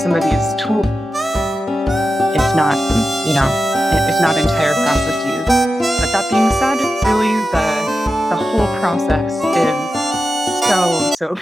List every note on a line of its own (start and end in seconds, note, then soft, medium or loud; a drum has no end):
0.00 0.26 A2 medium
0.00 1.35 G3 medium
0.00 0.63 C#4 soft
0.11 0.21 E4 medium
0.21 1.34 G4 medium
0.31 0.79 A2 medium
0.31 kick medium
0.65 1.38 C#4 medium
0.83 1.31 A2 medium
0.83 kick medium
1.14 1.63 E5 loud
1.34 1.82 A2 medium
1.34 3.44 G3 medium
1.34 kick medium
1.67 2.70 C#4 medium
1.87 2.34 A2 medium
1.87 2.35 G5 medium
1.87 kick medium
2.20 3.46 G4 medium
2.38 2.86 A2 medium
2.38 2.46 C5 medium
2.38 2.46 E5 medium
2.38 2.72 G5 loud
2.38 kick medium
2.71 3.39 C#4 medium
2.71 3.42 F5 loud
2.90 3.38 A2 medium
2.90 kick medium
3.41 3.90 A2 medium
3.41 5.48 G3 medium
3.41 3.76 E5 loud
3.41 kick medium
3.75 4.76 C#4 medium
3.75 4.29 G5 loud
3.93 4.41 A2 medium
3.93 kick medium
4.26 5.46 G4 medium
4.26 4.45 F5 medium
4.44 4.92 A2 medium
4.44 5.45 E5 loud
4.44 kick medium
4.76 4.86 B3 medium
4.86 5.47 C#4 medium
4.95 5.43 A2 medium
4.95 kick medium
5.47 5.95 G2 medium
5.47 7.52 B3 medium
5.47 5.63 G5 loud
5.47 kick medium
5.80 6.82 F4 medium
5.80 6.35 F5 loud
5.98 6.46 G2 medium
5.98 kick medium
6.32 7.52 G4 medium
6.32 7.04 D5 medium
6.50 6.98 G2 medium
6.50 kick medium
6.83 7.52 F4 medium
7.02 7.50 G2 medium
7.02 7.11 E4 medium
7.02 7.13 G4 medium
7.02 7.56 B4 medium
7.02 kick medium
7.54 8.02 D2 medium
7.54 8.56 A3 medium
7.54 7.89 D5 loud
7.54 kick medium
7.87 8.56 D4 medium
7.87 8.09 C5 medium
8.06 8.54 D2 medium
8.06 8.41 A4 medium
8.06 kick medium
8.39 8.56 F#4 medium
8.39 9.10 C#5 medium
8.58 9.06 A2 medium
8.58 9.62 G3 medium
8.58 kick medium
8.93 9.60 C#4 medium
9.10 9.58 A2 medium
9.10 kick medium
9.41 9.53 E4 medium
9.41 9.95 D5 medium
9.53 9.62 G4 medium
9.63 10.10 D2 medium
9.63 11.15 C4 medium
9.94 10.99 D4 medium
9.94 10.13 F5 medium
10.12 10.61 D2 medium
10.12 10.62 F#5 medium
10.47 11.15 F#4 medium
10.62 11.13 D2 medium
10.62 10.71 B4 medium
10.62 10.71 D5 medium
10.62 10.94 F#5 loud
10.93 11.11 F5 medium
10.99 11.15 D4 medium
11.11 11.15 F#5 loud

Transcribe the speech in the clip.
some of these tools, if not, mm, you know, if not entire processes. But that being said, really the the whole process is so so